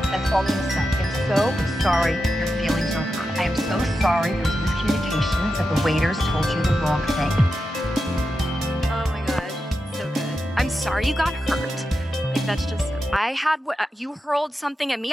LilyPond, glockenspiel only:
\new Staff \with { instrumentName = "Glockenspiel" } { \time 5/4 \key c \major \tempo 4 = 136 e'''8 g'''8 a'''8 b'''8. a'''8. g'''4 a'''16 b'''8. | a'''4 g'''16 a'''8. e'''2~ e'''8 r8 | f'''8 c'''4 d'''8 f'''4 c'''4 d'''8 g'''8 | e'''4 d'''4 c'''2~ c'''8 r8 |
r1 r4 | r1 r4 | }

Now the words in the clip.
That's all I'm going to say. I'm so sorry your feelings are hurt. I am so sorry there was a miscommunication that the waiters told you the wrong thing. Oh my gosh, so good. I'm sorry you got hurt. Like that's just so. I had what you hurled something at me.